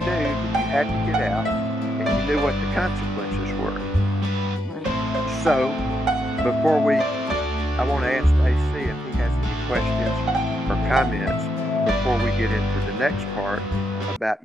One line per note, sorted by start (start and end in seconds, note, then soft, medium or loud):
0.00 0.68 A1 medium
0.00 0.29 A2 medium
0.00 2.08 A2 medium
0.00 0.29 E3 medium
0.00 0.27 A3 medium
0.00 0.28 C4 medium
0.00 0.28 E4 medium
0.00 0.29 A4 medium
0.00 0.23 C5 medium
0.25 0.58 C5 medium
0.29 0.59 A3 medium
0.29 0.59 C4 medium
0.29 0.59 E4 medium
0.29 0.60 A4 medium
0.55 0.74 A2 medium
0.55 1.20 G5 medium
0.60 0.74 E3 medium
0.60 0.75 A3 medium
0.60 0.74 C4 medium
0.60 0.74 E4 medium
0.60 0.73 A4 medium
0.74 1.05 A3 soft
0.74 1.04 C4 soft
0.74 1.04 E4 soft
0.74 1.03 A4 medium
0.89 1.36 A1 medium
1.05 1.36 A3 soft
1.05 1.36 C4 soft
1.05 1.36 E4 soft
1.05 1.35 A4 soft
1.14 1.45 F#5 medium
1.37 1.49 A3 soft
1.37 1.50 C4 soft
1.37 1.50 E4 soft
1.37 1.51 A4 soft
1.45 2.11 E5 medium
1.50 1.98 A2 medium
1.50 1.80 A3 medium
1.50 1.81 C4 medium
1.50 1.81 E4 medium
1.50 1.82 A4 medium
1.81 2.12 A2 medium
1.81 2.12 E3 medium
1.81 2.11 A3 medium
1.81 2.12 C4 medium
1.81 2.12 E4 medium
1.81 2.12 A4 medium
2.06 2.33 D5 medium
2.11 3.05 G1 loud
2.11 2.27 G3 medium
2.11 4.23 B3 loud
2.11 2.27 D4 medium
2.11 2.27 F#4 medium
2.11 2.25 B4 medium
2.26 2.40 D4 soft
2.26 2.40 F#4 soft
2.26 2.41 B4 soft
2.35 2.42 C5 medium
2.35 4.49 D5 medium
2.40 2.70 G3 medium
2.40 2.71 D4 medium
2.40 2.71 F#4 medium
2.40 2.72 B4 medium
2.71 3.01 G3 medium
2.71 3.02 D4 medium
2.71 3.02 F#4 medium
2.71 3.03 B4 medium
3.02 3.18 G3 medium
3.02 3.18 D4 medium
3.02 3.19 F#4 medium
3.02 3.17 B4 medium
3.19 3.50 D4 medium
3.19 3.48 F#4 medium
3.19 3.48 B4 medium
3.31 3.79 G1 medium
3.49 3.81 D4 soft
3.49 3.80 F#4 medium
3.49 3.79 B4 medium
3.80 3.94 D4 medium
3.80 3.95 F#4 medium
3.80 3.95 B4 medium
3.94 4.65 G2 medium
3.94 4.21 G3 medium
3.94 4.23 D4 medium
3.94 4.24 F#4 medium
3.94 4.23 B4 medium
4.23 4.55 G3 medium
4.23 4.54 B3 medium
4.23 4.55 D4 medium
4.23 4.56 F#4 medium
4.23 4.55 B4 medium
4.56 4.71 G3 medium
4.56 4.71 D4 medium
4.56 4.70 F#4 medium
4.56 4.69 B4 medium
4.70 4.85 D4 soft
4.70 4.85 F#4 soft
4.70 4.86 B4 soft
4.85 5.57 A1 medium
4.85 5.17 A2 medium
4.85 5.17 E3 medium
4.85 5.16 A3 medium
4.85 5.16 C4 medium
4.85 5.17 E4 medium
4.85 5.17 A4 medium
4.85 5.13 C5 medium
4.85 6.98 C5 medium
5.15 5.46 A3 medium
5.15 5.46 C4 medium
5.15 5.46 E4 medium
5.15 5.47 C5 medium
5.19 5.47 A4 medium
5.46 5.62 A2 medium
5.46 5.63 E3 medium
5.46 5.62 A3 medium
5.46 5.61 C4 medium
5.46 5.59 E4 medium
5.46 5.59 A4 medium
5.46 6.10 G5 medium
5.60 5.92 A3 soft
5.60 5.91 C4 soft
5.60 5.90 E4 medium
5.60 5.89 A4 medium
5.78 6.25 A1 medium
5.90 6.22 A3 soft
5.90 6.21 C4 soft
5.90 6.20 E4 soft
5.90 6.20 A4 medium
6.07 6.36 F#5 medium
6.21 6.35 A3 soft
6.21 6.36 C4 soft
6.21 6.36 E4 soft
6.21 6.37 A4 soft
6.37 7.10 A2 medium
6.37 6.66 A3 medium
6.37 6.66 C4 medium
6.37 6.66 E4 medium
6.37 6.66 A4 medium
6.37 7.02 E5 medium
6.66 6.98 A2 medium
6.66 6.99 E3 medium
6.66 6.94 A3 medium
6.66 6.95 C4 medium
6.66 6.96 E4 medium
6.66 6.97 A4 medium
6.95 7.12 A3 medium
6.95 7.11 C4 medium
6.95 7.12 E4 medium
6.95 7.10 A4 medium
6.95 7.28 C5 medium
7.00 7.30 A2 medium
7.00 7.29 A3 medium
7.00 7.29 C4 medium
7.00 7.29 D5 medium
7.11 7.26 A3 soft
7.11 7.27 C4 soft
7.11 7.26 E4 medium
7.11 7.26 A4 soft
7.26 7.59 D3 medium
7.26 7.56 A3 medium
7.26 7.57 D4 medium
7.26 7.59 F#4 medium
7.26 7.58 A4 medium
7.30 8.01 D2 medium
7.30 9.43 F#4 medium
7.30 9.42 A4 medium
7.30 9.40 D5 medium
7.57 7.88 A3 medium
7.57 7.89 D4 medium
7.57 7.89 F#4 medium
7.57 7.89 A4 medium
7.88 8.05 D3 medium
7.88 8.06 A3 medium
7.88 8.04 D4 medium
7.88 8.03 F#4 medium
7.88 8.01 A4 medium
8.03 8.36 D4 soft
8.03 8.35 F#4 medium
8.03 8.34 A4 medium
8.23 8.70 D2 medium
8.35 8.67 D4 medium
8.35 8.65 F#4 soft
8.35 8.64 A4 medium
8.65 8.80 D4 soft
8.65 8.81 F#4 soft
8.65 8.81 A4 medium
8.80 9.11 A3 medium
8.80 9.12 D4 medium
8.80 9.12 F#4 medium
8.80 9.12 A4 medium
8.85 9.08 D3 medium
9.12 9.41 B1 medium
9.12 9.44 D3 medium
9.12 9.41 A3 medium
9.12 9.42 D4 medium
9.12 9.43 F#4 medium
9.12 9.43 A4 medium
9.43 9.72 A1 medium
9.43 9.74 D3 medium
9.43 9.59 A3 medium
9.43 9.59 D4 medium
9.43 9.58 F#4 medium
9.43 9.57 A4 medium
9.58 9.75 D4 soft
9.58 9.75 F#4 soft
9.58 9.74 A4 medium
9.74 10.46 A1 medium
9.74 10.05 A2 medium
9.74 10.05 E3 medium
9.74 10.03 A3 medium
9.74 10.05 C4 medium
9.74 10.06 E4 medium
9.74 10.06 A4 medium
9.74 10.03 C5 medium
10.05 10.35 A3 medium
10.05 10.36 C4 medium
10.05 10.36 E4 medium
10.05 10.36 A4 medium
10.05 10.28 C5 medium
10.27 10.35 F#5 medium
10.35 10.51 A2 medium
10.35 10.52 E3 medium
10.35 10.51 A3 medium
10.35 10.52 C4 medium
10.35 10.52 E4 medium
10.35 10.50 A4 medium
10.35 10.92 G5 medium
10.51 10.83 A3 soft
10.51 10.82 C4 soft
10.51 10.83 E4 soft
10.51 10.81 A4 medium
10.66 11.13 A1 medium
10.82 11.14 A3 soft
10.82 11.12 C4 soft
10.82 11.11 E4 soft
10.82 11.11 A4 medium
10.96 11.03 F#5 medium
11.12 11.25 A3 soft
11.12 11.27 C4 soft
11.12 11.27 E4 soft
11.12 11.27 A4 soft
11.26 11.74 A2 medium
11.26 11.56 A3 medium
11.26 11.56 C4 medium
11.26 11.58 E4 medium
11.26 11.58 A4 medium
11.26 11.90 E5 medium
11.57 11.88 A2 medium
11.57 11.89 E3 medium
11.57 11.88 A3 medium
11.57 11.88 C4 medium
11.57 11.89 E4 medium
11.57 11.89 A4 medium
11.88 12.83 G1 medium
11.88 12.04 G3 medium
11.88 14.00 B3 medium
11.88 12.04 D4 medium
11.88 12.04 F#4 medium
11.88 12.03 B4 medium
11.88 12.18 D5 medium
12.04 12.20 D4 soft
12.04 12.19 F#4 soft
12.04 12.19 B4 soft
12.20 12.48 G3 medium
12.20 12.50 D4 medium
12.20 12.50 F#4 medium
12.20 12.50 B4 medium
12.20 14.16 D5 medium
12.49 12.79 G3 medium
12.49 12.80 D4 medium
12.49 12.80 F#4 medium
12.49 12.81 B4 medium
12.80 12.95 G3 medium
12.80 12.96 D4 medium
12.80 12.96 F#4 medium
12.80 12.95 B4 medium
12.97 13.27 D4 soft
12.97 13.27 F#4 medium
12.97 13.26 B4 medium
13.10 13.57 G1 medium
13.27 13.57 D4 medium
13.27 13.56 F#4 medium
13.27 13.55 B4 medium
13.56 13.72 D4 soft
13.56 13.72 F#4 soft
13.56 13.71 B4 medium
13.71 14.16 G2 medium
13.71 14.01 G3 medium
13.71 14.01 D4 medium
13.71 14.02 F#4 medium
13.71 14.02 B4 medium
14.02 14.16 G3 medium
14.02 14.16 B3 medium
14.02 14.16 D4 medium
14.02 14.16 F#4 medium
14.02 14.16 B4 medium